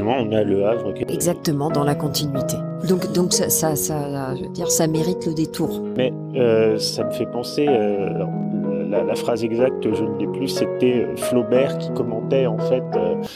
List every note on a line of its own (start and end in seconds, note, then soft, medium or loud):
0.00 1.66 F#2 medium
0.00 0.37 D#5 medium
0.08 1.35 C#3 soft
0.41 1.67 A#3 medium
0.72 1.34 C#5 medium
1.06 1.69 C#4 soft
1.70 3.59 E2 medium
1.70 2.36 E5 loud
2.03 3.27 C#3 soft
2.34 3.59 E3 medium
2.34 3.00 D#5 medium
2.99 3.61 G#3 soft
2.99 3.29 C#5 medium
3.32 3.93 A#4 medium
3.62 5.60 F#2 medium
3.96 5.26 C#3 soft
4.29 5.60 F#3 soft
4.61 4.93 B4 medium
4.94 5.62 A#3 soft
4.94 5.59 A#4 medium
5.64 7.63 G#2 soft
5.64 6.28 G#4 medium
5.98 7.30 D#3 soft
6.33 7.64 G#3 soft
6.67 7.02 B4 medium
7.00 7.65 B3 soft
7.00 7.70 D#5 medium
7.67 9.56 G#2 medium
7.67 8.29 F#5 medium
7.99 9.24 E3 medium
8.32 9.56 G#3 medium
8.64 8.97 B4 medium
8.96 9.58 E4 medium
8.96 9.62 A#4 medium
9.58 11.51 F#2 medium
9.58 9.92 G#4 medium
9.91 11.18 C#3 medium
9.91 10.59 A#4 medium
10.24 11.52 F#3 medium
10.56 11.24 C#5 loud
10.89 11.53 A#3 medium
11.22 11.57 D#5 loud
11.54 13.27 E2 medium
11.54 12.56 E5 medium
11.89 13.24 B2 medium
12.22 13.27 E3 medium
12.58 12.95 B4 medium
12.58 12.91 E5 medium
12.92 13.27 G#3 medium
12.92 13.27 A#4 medium
12.92 13.26 F#5 medium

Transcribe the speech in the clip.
loin, on a le Havre. Exactement, dans la continuité. Donc, donc ça, ça, ça, je veux dire, ça mérite le détour. Mais euh, ça me fait penser, euh, la, la, phrase exacte, je ne l'ai plus, c'était euh, Flaubert qui commentait en fait euh,